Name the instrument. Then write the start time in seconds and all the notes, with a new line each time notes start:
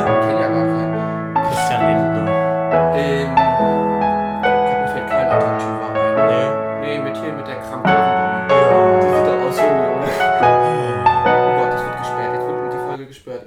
grand piano
0.05 A2 C#5
0.09 E4
0.48 E3
0.93 A3
1.35 C#4 A5
1.57 F#5
1.80 E3 E5
2.27 C#5
2.71 E2 B4 E5 G#5
3.37 E5 A5
3.58 G#3 B3 E4
4.01 G#5
4.43 B4 F#5
5.11 E5
5.31 A2 A4 D#5
5.95 C#5
6.15 A3 C#4 E4 A4 C#5 E5
7.85 F#2 A4 C#5 F#5
8.49 G#4 A4 C#5
8.70 F#3 A3 F#4
9.13 D#5
9.57 G#4 A4 E5
10.20 F#5
10.40 B2 B4 D#5 G#5
11.06 A5
11.25 F#3 B3 D#4 B4 D#5 F#5